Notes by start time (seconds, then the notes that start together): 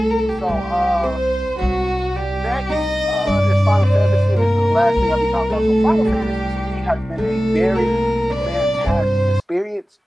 Already playing: C2 A4
0.11 A#4
0.19 A4
0.29 G4
0.39 A4
0.47 C2 G3 G4
1.04 C4 C5
1.59 C2 F#3 F#4
2.16 G3 G4
2.70 D#4 D#5
3.25 G2 D4 D5
3.81 C4 C5
4.36 A#3 A#4
4.96 C2
5.50 A3 A4
6.05 C2 G3 G4
6.14 A3
6.22 G3
7.18 C2 A3 A4
7.75 A#3 A#4
7.81 A3
7.88 A#3
8.30 D4 D5
8.37 D4
8.45 D4
8.52 D4
8.62 D4
8.68 D4
8.74 D4
8.84 G2 C4 C5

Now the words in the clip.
so uh, next uh is Final Fantasy, and this is the last thing I'll be talking about. So Final Fantasy for me has been a very fantastic experience.